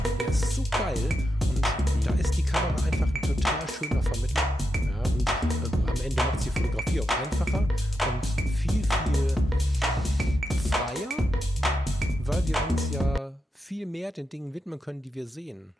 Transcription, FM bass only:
0.05 0.16 F#1 loud
0.28 0.67 G#1 loud
0.65 0.92 F#1 medium
0.96 1.14 G#1 medium
1.19 1.50 G#1 medium
1.56 1.71 G#1 medium
1.79 2.06 C#2 medium
2.09 2.48 C#2 loud
2.47 2.74 B1 medium
2.78 2.96 C#2 medium
3.00 3.11 C#2 medium
3.38 3.44 C#2 medium
3.91 4.31 F#1 loud
4.29 4.56 C#2 medium
4.60 4.78 F#1 medium
4.82 5.13 F#1 medium
5.20 5.34 F#1 medium
5.43 5.70 D#2 medium
5.73 6.12 D#1 loud
6.11 6.38 C#2 medium
6.41 6.60 D#1 medium
7.32 7.43 C#2 medium
7.47 7.53 C#2 medium
7.55 7.94 G#1 loud
7.93 8.20 F#1 medium
8.23 8.42 G#1 medium
8.46 8.77 G#1 medium
8.83 8.98 G#1 medium
9.06 9.33 C#2 medium
9.37 9.76 C#2 loud
9.74 10.01 B1 medium
10.05 10.23 C#2 medium
10.28 10.38 C#2 medium
10.65 10.71 C#2 medium
11.19 11.58 F#1 loud
11.56 11.83 C#2 medium
11.87 12.05 F#1 medium
12.10 12.41 F#1 medium
12.47 12.62 F#1 medium
12.70 12.97 D#2 medium
13.00 13.18 D#1 loud

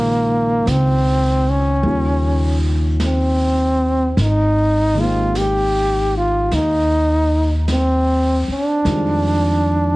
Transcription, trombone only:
0.00 0.71 A#3 medium
0.70 1.52 C4 medium
1.50 2.65 C#4 medium
3.05 4.16 C4 medium
4.22 5.01 D#4 medium
5.00 5.39 F4 medium
5.38 6.16 G4 medium
6.17 6.56 F4 medium
6.54 7.53 D#4 medium
7.71 8.46 C4 medium
8.52 9.95 D4 medium

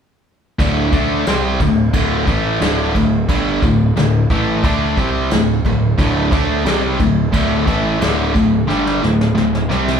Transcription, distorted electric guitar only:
0.59 0.91 D2 loud
0.59 0.92 A2 medium
0.59 0.91 D3 loud
0.92 1.25 D3 medium
0.92 1.25 A3 medium
0.92 1.26 D4 medium
1.26 1.59 C3 loud
1.26 1.59 G3 loud
1.26 1.59 C4 loud
1.61 1.87 D2 medium
1.61 1.88 A2 medium
1.93 2.26 D2 medium
1.93 2.26 A2 loud
1.93 2.27 D3 loud
2.27 2.60 A2 medium
2.27 2.60 E3 medium
2.27 2.60 A3 loud
2.61 2.94 D2 medium
2.61 2.94 A2 medium
2.61 2.94 D3 medium
2.96 3.22 D2 medium
2.96 3.23 A2 medium
3.29 3.61 G2 medium
3.29 3.62 D3 loud
3.29 3.62 G3 loud
3.63 3.89 D2 medium
3.63 3.90 A2 medium
3.96 4.23 D2 medium
3.96 4.23 A2 medium
4.30 4.63 A2 medium
4.30 4.63 E3 medium
4.30 4.63 A3 loud
4.64 4.96 D3 medium
4.64 4.97 A3 loud
4.64 4.97 D4 loud
4.97 5.30 C3 medium
4.97 5.30 G3 medium
4.97 5.30 C4 medium
5.32 5.58 D2 medium
5.32 5.58 A2 medium
5.66 5.92 D2 medium
5.66 5.92 A2 medium
5.98 6.31 D2 loud
5.98 6.31 A2 loud
5.98 6.30 D3 loud
6.31 6.65 D3 medium
6.31 6.65 A3 loud
6.31 6.65 D4 medium
6.65 6.98 C3 loud
6.65 6.98 G3 medium
6.65 6.99 C4 loud
6.99 7.26 D2 medium
6.99 7.27 A2 medium
7.33 7.66 D2 medium
7.33 7.65 A2 loud
7.33 7.67 D3 loud
7.67 7.99 A2 medium
7.67 8.00 E3 medium
7.67 8.00 A3 medium
8.00 8.32 D2 medium
8.00 8.33 A2 medium
8.00 8.34 D3 loud
8.34 8.61 D2 medium
8.34 8.62 A2 medium
8.68 9.01 G2 medium
8.68 9.02 D3 loud
8.68 9.02 G3 loud
9.01 9.29 D2 medium
9.01 9.30 A2 medium
9.35 9.63 D2 medium
9.35 9.63 A2 medium
9.69 9.99 C3 medium
9.69 9.99 G3 medium
9.69 9.99 C4 medium

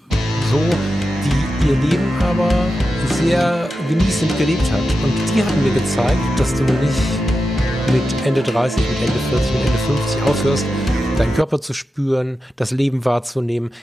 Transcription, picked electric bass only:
0.12 0.68 A1 medium
0.72 1.27 G1 medium
1.31 1.59 B1 medium
1.61 2.17 C2 medium
2.21 2.76 A1 medium
2.81 3.08 B1 medium
3.10 3.38 C2 medium
4.00 4.28 A1 loud
4.30 4.58 D2 medium
4.60 4.87 C2 medium
4.90 5.45 A1 loud
5.49 6.04 G1 medium
6.09 6.36 B1 medium
6.39 6.94 C2 medium
6.98 7.54 A1 medium
7.58 7.86 B1 medium
7.88 8.16 C2 medium
8.77 9.05 A1 medium
9.07 9.35 D2 medium
9.38 9.65 C2 medium
9.67 10.23 A1 medium
10.27 10.83 G1 medium
10.88 11.15 B1 medium
11.17 11.41 C2 medium

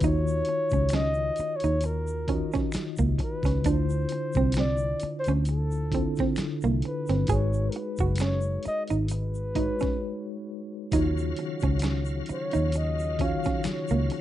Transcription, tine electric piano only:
0.00 2.27 D#3 medium
0.00 0.02 D#4 medium
0.00 1.59 D#4 medium
0.00 0.03 F4 medium
0.00 1.59 F4 medium
0.00 0.03 F#4 medium
0.00 1.60 F#4 medium
0.00 0.04 C#5 medium
0.04 1.60 C#5 medium
2.27 3.47 D#3 medium
2.27 3.47 D#4 medium
2.27 3.47 F4 medium
2.27 3.48 F#4 medium
2.27 3.48 D#5 medium
3.64 5.22 D3 medium
3.64 5.22 D4 medium
3.64 5.23 E4 medium
3.64 5.23 F4 medium
3.64 5.24 C5 medium
5.91 7.10 D3 medium
5.91 7.11 D4 medium
5.91 7.11 E4 medium
5.91 7.11 F4 medium
5.91 7.12 A4 medium
7.27 8.85 G#3 medium
7.27 8.86 D#4 medium
7.27 8.86 F#4 medium
7.27 8.87 G#4 medium
7.27 8.87 B4 medium
9.55 10.74 G#3 medium
9.55 10.74 D#4 medium
9.55 10.75 F#4 medium
9.55 10.75 B4 medium
9.55 10.75 C#5 medium
10.91 12.49 D#3 medium
10.91 12.50 D#4 medium
10.91 12.50 F4 medium
10.91 12.50 F#4 medium
10.91 12.51 C#5 loud
13.18 14.20 D#3 medium
13.18 14.20 D#4 medium
13.18 14.20 F4 medium
13.18 14.20 F#4 medium
13.18 14.20 C#5 medium

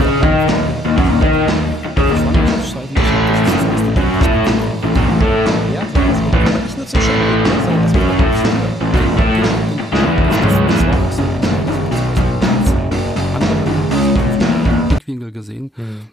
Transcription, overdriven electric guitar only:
0.00 0.22 C#4 loud
0.00 0.22 G#4 loud
0.00 0.23 C#5 loud
0.23 0.47 D#4 loud
0.23 0.47 A#4 loud
0.23 0.48 D#5 loud
0.48 0.68 D#3 medium
0.48 0.68 A#3 medium
0.85 0.96 D#3 medium
0.85 0.97 A#3 medium
0.96 1.09 F#3 medium
0.96 1.09 C#4 loud
1.09 1.22 D#3 medium
1.09 1.21 A#3 medium
1.21 1.46 D#4 loud
1.21 1.46 A#4 loud
1.21 1.46 D#5 loud
1.47 1.67 D#3 medium
1.47 1.67 A#3 medium
1.85 muted overdriven electric guitar stroke medium
1.97 2.09 C#4 medium
1.97 2.09 G#4 loud
2.09 2.29 D#3 medium
2.09 2.30 A#3 medium
2.35 2.46 D#3 medium
2.35 2.47 A#3 loud
2.96 3.45 A2 medium
2.96 3.46 E3 loud
2.96 3.46 A3 loud
3.46 3.58 F#2 loud
3.46 3.58 C#3 loud
3.59 3.70 A2 medium
3.59 3.71 E3 medium
3.72 3.91 A2 medium
3.72 3.92 E3 medium
3.96 4.21 F#3 medium
3.96 4.20 C#4 loud
3.96 4.21 F#4 loud
4.21 4.45 A3 medium
4.21 4.45 E4 loud
4.21 4.45 A4 loud
4.46 4.66 A2 medium
4.46 4.67 E3 medium
4.84 4.95 A2 medium
4.84 4.96 E3 medium
4.96 5.07 B2 medium
4.96 5.08 F#3 loud
5.09 5.21 A2 medium
5.09 5.20 E3 medium
5.20 5.45 A3 medium
5.20 5.45 E4 medium
5.20 5.45 A4 loud
5.46 5.66 A2 medium
5.46 5.66 E3 medium
5.82 muted overdriven electric guitar stroke medium
5.96 6.07 F#3 medium
5.96 6.07 C#4 loud
6.09 6.28 A2 medium
6.09 6.28 E3 medium
6.33 6.45 A2 medium
6.33 6.45 E3 loud
6.95 7.44 A2 loud
6.95 7.44 E3 loud
6.95 7.44 A3 loud
7.45 7.57 F#2 loud
7.45 7.57 C#3 loud
7.58 7.69 A2 medium
7.58 7.70 E3 medium
7.70 7.89 A2 medium
7.70 7.90 E3 medium
7.94 8.18 F#3 loud
7.94 8.18 C#4 loud
7.94 8.19 F#4 loud
8.20 8.43 A3 loud
8.20 8.44 E4 loud
8.20 8.44 A4 loud
8.44 8.64 A2 medium
8.44 8.64 E3 medium
8.81 8.93 A2 medium
8.81 8.94 E3 medium
8.94 9.05 B2 medium
8.94 9.06 F#3 loud
9.05 9.18 A2 medium
9.05 9.17 E3 medium
9.17 9.42 A3 loud
9.17 9.42 E4 loud
9.17 9.42 A4 loud
9.42 9.63 A2 medium
9.42 9.63 E3 medium
9.80 muted overdriven electric guitar stroke medium
9.92 10.04 C#3 loud
9.92 10.05 G#3 loud
10.05 10.29 E3 medium
10.05 10.30 B3 medium
10.05 10.30 E4 medium
10.29 10.41 A2 loud
10.29 10.42 E3 loud
10.43 10.67 C#3 loud
10.43 10.67 G#3 medium
10.43 10.67 C#4 medium
10.67 10.92 E3 medium
10.67 10.92 B3 loud
10.67 10.92 E4 loud
10.92 11.15 F#2 medium
10.92 11.15 C#3 medium
11.18 11.40 F#2 medium
11.18 11.40 C#3 medium
11.43 11.65 F#2 medium
11.43 11.65 D#3 medium
11.68 11.90 F#2 medium
11.68 11.90 D#3 medium
11.91 12.14 B2 medium
11.91 12.14 F#3 medium
12.17 12.39 B2 medium
12.17 12.39 F#3 medium
12.42 12.64 B2 medium
12.42 12.64 G#3 medium
12.66 12.89 F#2 medium
12.66 12.89 C#3 medium
12.91 13.14 F#2 medium
12.91 13.14 C#3 medium
13.16 13.39 F#2 medium
13.16 13.39 C#3 medium
13.41 13.63 F#2 medium
13.41 13.64 D#3 loud
13.67 13.89 F#2 medium
13.67 13.89 D#3 medium
13.91 14.14 C#3 medium
13.91 14.14 G#3 loud
14.16 14.39 C#3 medium
14.16 14.39 G#3 medium
14.42 14.64 C#3 medium
14.42 14.64 A#3 medium
14.66 14.88 C#3 medium
14.66 14.88 A#3 medium
14.91 14.98 F#2 medium
14.91 14.98 C#3 medium

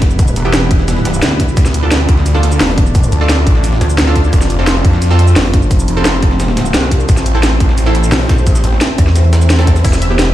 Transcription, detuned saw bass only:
1.57 2.07 D2 medium
2.09 2.59 D2 loud
3.12 3.45 D2 loud
3.47 3.80 A1 loud
4.33 4.83 F1 medium
4.85 5.35 F2 loud
7.09 7.59 A1 medium
7.60 8.11 A1 loud
8.64 8.80 A1 loud
9.85 10.33 E1 medium

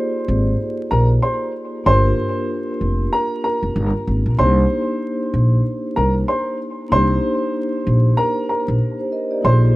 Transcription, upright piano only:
0.00 0.56 C5 medium
0.00 0.56 C6 medium
0.91 1.08 A#4 medium
0.91 1.07 A#5 medium
1.22 1.51 C5 medium
1.22 1.51 C6 medium
1.86 3.09 C5 medium
1.86 3.08 C6 loud
3.13 3.41 A#4 medium
3.13 3.41 A#5 medium
3.44 3.91 A#4 medium
3.44 3.91 A#5 medium
4.39 5.61 C5 medium
4.39 5.61 C6 medium
5.96 6.13 A#4 medium
5.96 6.13 A#5 medium
6.28 6.57 C5 medium
6.28 6.56 C6 medium
6.92 8.14 C5 medium
6.92 8.14 C6 loud
8.17 8.46 A#4 medium
8.17 8.46 A#5 medium
8.49 8.96 A#4 medium
8.49 8.96 A#5 medium
9.45 9.76 C5 medium
9.45 9.76 C6 medium

